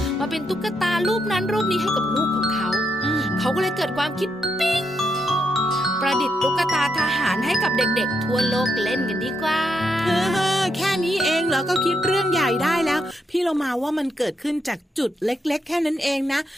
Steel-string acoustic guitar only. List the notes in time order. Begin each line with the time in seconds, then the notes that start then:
0.19 D2 A3
0.48 F#3
0.76 D3
1.04 A3
1.32 A2
1.60 F#3
1.88 D2 A3
2.16 F#3
2.44 D3
2.73 A3
3.01 A2
3.31 F#3
3.59 C#3 F#4
3.87 B3
4.15 F#3
4.44 F#4
4.72 C#3
5.00 A3
5.14 B3
5.29 C#3 F#4
5.56 A3
5.71 B3
5.85 F#3
6.14 F#4
6.41 C#3
6.70 B3
6.97 D2 A3
7.26 F#3
7.54 D3
7.83 A3
8.10 A2
8.39 F#3
8.66 D2 A3
8.95 F#3
9.23 D3
9.52 A3
9.79 A2
10.08 F#3
10.35 C#3 F#4
10.63 A3
10.78 B3
10.92 F#3
11.21 F#4
11.48 C#3
11.77 B3
12.04 C#3 F#4
12.33 B3
12.59 F#3
12.88 F#4